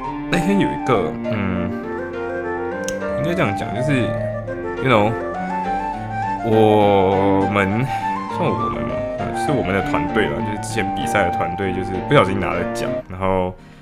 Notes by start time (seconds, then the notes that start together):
0.03 D3 A#5
0.33 D4 F4 G5
0.64 A5
0.79 G5
0.93 A#2 F5
1.24 D4 F4 D#5
1.54 D5
1.70 G4
1.83 F2 A4
1.99 C5
2.13 C4 F4 A#4
2.29 C5
2.43 A4
2.58 A#4
2.71 G2 C5
3.00 A#3 E4 A#4 D5
3.30 E5
3.45 G5
3.59 A2 F5
3.76 D#5
3.89 C4 F4 D5
4.18 D#5
4.33 D5
4.47 F2 C5
4.63 A4
4.77 C4 F4 A#4
4.92 G4
5.05 A4
5.21 D5
5.34 F#2 F#5
5.50 A5
5.64 G2 C4 D4 A4 G5
5.80 A5
5.93 A2 F#5
6.09 G5
6.22 G2 A5
6.39 F5
6.52 A#2 A#3 D4 A#4 G5
6.67 D#5
6.80 C3 F5
7.11 D3 F#5
7.40 A#2 A3 D4 C5 G5
7.58 A5
7.70 A2 F#5
7.87 G5
7.99 G2 A5
8.16 C6
8.29 A2 A#3 D4 A#4 A#5
8.45 C6
8.58 A#2 D6
8.74 D5
8.88 C3 D#5
9.18 A#2 C4 D#4 A4 F5
9.33 G5
9.48 C3 D#5
9.62 F5
9.77 D3 F#5
9.93 A5
10.08 A#2 C4 D4 A4 G5
10.24 A#5
10.39 A2 A5
10.55 F#5
10.70 G2 G5
11.00 A#2 A#3 D4 G4
11.32 A2
11.62 A#2
11.94 A2 A#3 D4 G4
12.25 F2
12.41 C5
12.51 A#2 A#3 D4 F4
12.56 A#2 D5
12.85 C3 D#5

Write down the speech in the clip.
那天有一个，嗯，应该这样讲，就是，you know，我们算我们嘛？啊，就是我们的团队了，就是之前比赛的团队，就是不小心拿了奖，然后